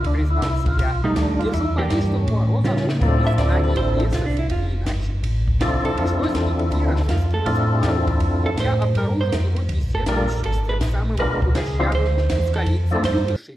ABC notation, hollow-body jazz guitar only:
X:1
M:4/4
L:1/8
Q:"Swing" 1/4=162
K:Dm
V:1 name="Hollow-body jazz guitar"
z4 z [G,A,^D]3 | z [E,B,DG]3 z2 [G,^CF] z | z e d =B c A (3F D E | F z4 z F A- |
A2 z4 F A- | A2 z3 A c2 | B c z3 A B2 | A =B z2 B2 ^G2 |
c3 A z2 c2 |]